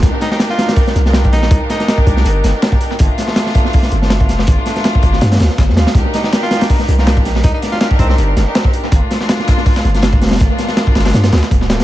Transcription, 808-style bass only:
X:1
M:4/4
L:1/16
Q:"Swing 16ths" 1/4=162
K:Cm
V:1 name="808-style bass" clef=bass
C,, z8 z C,,4 B,,,2 | C,, z4 z C,,2 G,,,2 G,,, z4 z | G,,, z8 z G,,,4 F,,,2 | G,,, z4 z G,,,2 G,,2 D,, z G,,, G,, D,, z |
C,, z8 z C,,4 B,,,2 | C,, z4 z C,,2 G,,,2 G,,, z4 z | G,,, z8 z G,,,4 F,,,2 | G,,, z4 z G,,,2 G,,2 D,, z D,,,4 |]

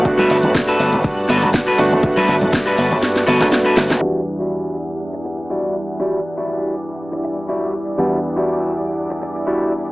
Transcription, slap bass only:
X:1
M:4/4
L:1/16
Q:"Swing 16ths" 1/4=121
K:Em
V:1 name="Slap bass" clef=bass
G,, z G,,, G,,, G,,2 G,,, G,,, G,,2 G,,, G,,, G,, z G,,, G,,, | G,, z G,,, G,,, G,,2 G,,, G,,, G,,2 G,,, G,,, G,, z G,,, G,,, | z16 | z16 |
z16 |]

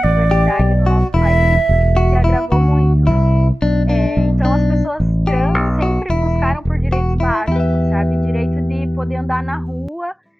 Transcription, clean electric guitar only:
X:1
M:9/8
L:1/8
Q:3/8=73
K:Em
V:1 name="Clean electric guitar"
z G2 F E2 z F E | F2 E2 D D2 D2 | z G2 F E2 z F E | [EGBe]8- [EGBe] |]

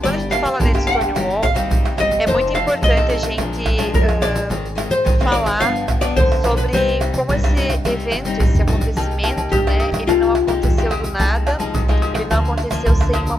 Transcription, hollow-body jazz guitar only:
X:1
M:4/4
L:1/16
Q:1/4=108
K:Cm
V:1 name="Hollow-body jazz guitar"
d2 f4 g4 f4 e2 | c2 f2 e4 z4 B2 d2- | d3 c3 d2 f3 d c3 =B | c12 z4 |
z4 G4 F6 z2 | z16 |]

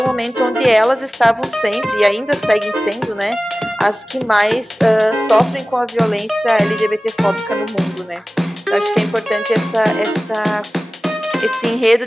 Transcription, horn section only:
X:1
M:4/4
L:1/16
Q:"Swing 16ths" 1/4=101
K:Bbm
V:1 name="Horn section"
z2 [EF=Ac] [EFAf] z12 | z2 [EF=Ac] z12 z | z2 [DABc] [DABe] z12 | z2 [DABc] z12 z |
z2 [EF=Ac] [EFAf] z12 |]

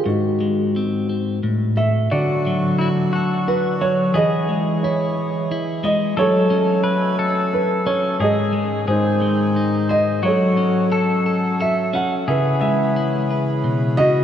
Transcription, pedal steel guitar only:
X:1
M:3/4
L:1/8
Q:1/4=88
K:C#m
V:1 name="Pedal steel guitar"
z6 | F2 E F3 | G6 | A2 B A3 |
G2 G3 z | F2 A4 | G6 |]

